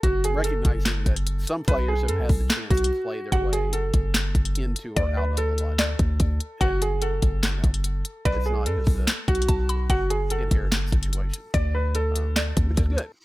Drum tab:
HH |x-----x-----x-----x-----x-----x--x--x-----x-----|x-----------x-----o-----x-----x-x-x-------------|x-----x-----x-----x-----x-----x--x--x-----x-----|x-----------x-----x-----x-----x-----x-----x-----|
CP |------------------------x-----------------------|------------------------x-----------------------|------------------------x-----------------------|------------------------x-----------------------|
SD |------------------------o-----------------------|------------------------o-----------------------|------------------------o-----------------------|------------------------o-----------------------|
BD |o-----------------o-----------o-----------------|o-----------------o-----------o-----------------|o-----------------o-----------o-----------------|o-----------------------------o-----o-----------|

HH |x-----x-----x-----x-----x-----x--x--x-----x-----|x-----------x-----o-----x-----x-x-x-x-----x-----|x-----x-----x-----x-----x-----x--x--x-----x-----|x-----------x-----x-----x-----x-----x-----x-----|
CP |------------------------x-----------------------|------------------------x-----------------------|------------------------x-----------------------|------------------------x-----------------------|
SD |------------------------o-----------------------|------------------------o-----------------------|------------------------o-----------------------|------------------------o-----------------------|
BD |o-----------------o-----------o-----------------|o-----------------o-----------o-----o-----------|o-----------------o-----------o-----------------|o-----------------------------o-----o-----------|